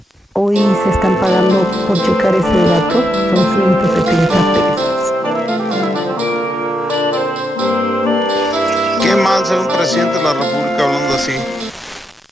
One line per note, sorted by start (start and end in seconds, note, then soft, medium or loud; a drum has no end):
0.53 1.99 C3 soft
0.53 0.99 F3 medium
0.53 1.45 A3 soft
0.53 1.22 A3 medium
0.53 1.46 C4 soft
0.53 1.04 D4 soft
0.53 1.23 A4 medium
0.53 tambourine medium
1.02 1.52 E3 medium
1.02 1.95 E3 soft
1.02 1.27 C4 medium
1.26 1.50 A3 medium
1.26 1.49 D4 medium
1.26 1.53 D5 medium
1.26 tambourine soft
1.46 1.96 D3 medium
1.46 1.98 D3 soft
1.46 1.74 G3 medium
1.46 1.91 A3 soft
1.46 1.93 C4 soft
1.46 tambourine soft
1.50 1.96 C4 medium
1.50 1.96 C5 medium
1.72 1.96 F3 medium
1.72 tambourine medium
1.92 2.85 A3 soft
1.92 2.86 C4 soft
1.92 tambourine medium
1.96 2.89 E3 soft
1.96 2.42 E3 medium
1.96 2.21 A3 soft
1.96 2.42 C4 medium
1.96 2.42 C5 medium
2.19 2.42 G3 medium
2.43 2.89 D3 medium
2.43 3.38 D3 medium
2.43 2.67 A3 medium
2.43 2.91 D4 medium
2.43 2.91 D5 medium
2.66 2.89 A#3 medium
2.66 tambourine soft
2.86 3.38 E3 soft
2.86 3.35 E3 medium
2.86 3.31 A3 soft
2.86 3.33 C4 soft
2.86 3.12 C4 medium
2.86 3.35 E4 medium
2.86 3.38 E5 medium
2.86 tambourine medium
3.13 3.37 G3 medium
3.13 tambourine soft
3.33 3.82 F3 medium
3.33 4.77 A3 soft
3.33 3.61 A3 medium
3.33 4.74 C4 soft
3.33 4.05 C4 medium
3.33 4.05 C5 loud
3.33 tambourine medium
3.37 4.77 C3 soft
3.60 3.84 G3 medium
3.83 4.29 E3 medium
3.83 4.80 E3 soft
3.83 4.05 A3 medium
4.06 4.14 A3 medium
4.06 4.29 F4 medium
4.06 4.12 F5 medium
4.06 tambourine soft
4.29 4.76 D3 medium
4.29 4.79 D3 soft
4.29 4.55 G3 medium
4.29 4.76 D4 medium
4.29 4.79 D5 medium
4.29 tambourine medium
4.53 4.76 F3 medium
4.53 tambourine soft
4.75 5.24 C3 medium
4.75 6.21 C3 soft
4.75 5.18 E3 medium
4.75 6.20 C4 soft
4.75 5.23 C4 medium
4.75 6.20 E4 soft
4.75 5.24 C5 medium
4.75 tambourine medium
5.24 6.21 E3 soft
5.24 5.73 E3 medium
5.24 5.49 A#3 medium
5.24 5.34 D4 medium
5.24 5.30 D5 medium
5.35 5.40 E4 medium
5.35 5.48 E5 medium
5.47 5.73 A3 medium
5.47 5.58 F4 medium
5.47 5.54 F5 medium
5.47 tambourine soft
5.59 5.73 G4 medium
5.59 5.71 G5 medium
5.71 6.18 D3 medium
5.71 6.21 D3 soft
5.71 5.97 G3 medium
5.71 5.82 F4 medium
5.71 5.86 F5 medium
5.71 tambourine soft
5.82 5.88 E4 medium
5.82 5.94 E5 medium
5.95 6.18 F3 medium
5.95 6.00 D4 medium
5.95 6.05 D5 medium
5.95 tambourine soft
6.06 6.19 C4 medium
6.06 6.11 C5 medium
6.16 7.43 A#2 medium
6.16 7.62 A#2 soft
6.16 7.56 D3 medium
6.16 7.54 A#3 soft
6.16 6.91 A#3 medium
6.16 7.56 D4 soft
6.16 7.61 F4 soft
6.16 6.67 A#4 medium
6.16 tambourine medium
6.89 7.12 D4 medium
6.89 7.12 D5 medium
6.89 tambourine soft
7.12 7.45 C4 medium
7.12 7.19 D5 medium
7.12 tambourine soft
7.18 7.59 C5 medium
7.36 tambourine soft
7.55 8.01 A#3 soft
7.55 8.05 C4 medium
7.55 8.02 D4 soft
7.55 8.03 G4 soft
7.55 tambourine medium
7.60 9.01 G2 soft
7.60 8.97 G2 medium
7.60 8.06 A#3 medium
7.60 8.08 C5 medium
8.02 8.95 A#3 soft
8.02 9.00 D4 soft
8.02 8.52 D4 medium
8.02 8.98 G4 soft
8.07 8.98 A#3 medium
8.07 8.53 D5 medium
8.30 tambourine medium
8.53 8.98 E4 medium
8.53 8.99 E5 loud
8.53 tambourine medium
8.76 tambourine soft
8.96 10.38 C3 medium
8.96 9.88 A#3 soft
8.96 9.91 A#3 medium
8.96 9.68 C4 medium
8.96 9.89 E4 soft
8.96 9.91 G4 soft
8.96 tambourine medium
9.00 10.43 C3 soft
9.00 9.69 C5 medium
9.69 9.80 D4 medium
9.69 9.93 D5 medium
9.69 tambourine soft
9.90 10.41 A#3 soft
9.90 10.41 E4 soft
9.90 10.40 E4 medium
9.90 10.42 G4 soft
9.90 tambourine soft
9.94 10.43 A#3 medium
9.94 10.43 E5 medium
10.17 tambourine soft
10.38 11.57 F3 medium
10.38 11.70 F3 soft
10.38 11.70 A3 soft
10.38 10.84 A3 soft
10.38 11.70 C4 soft
10.38 11.59 F4 medium
10.38 11.70 F4 soft
10.38 11.60 F5 medium
10.38 tambourine medium
10.89 11.15 D4 medium
11.12 11.36 C4 medium
11.12 tambourine soft
11.37 11.62 A#3 medium
11.37 tambourine soft
11.60 11.70 A3 soft
11.60 tambourine soft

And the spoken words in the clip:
hoy se están pagando por checar ese dato, son 170 pesos. Qué mal se ve un presidente de la República hablando así.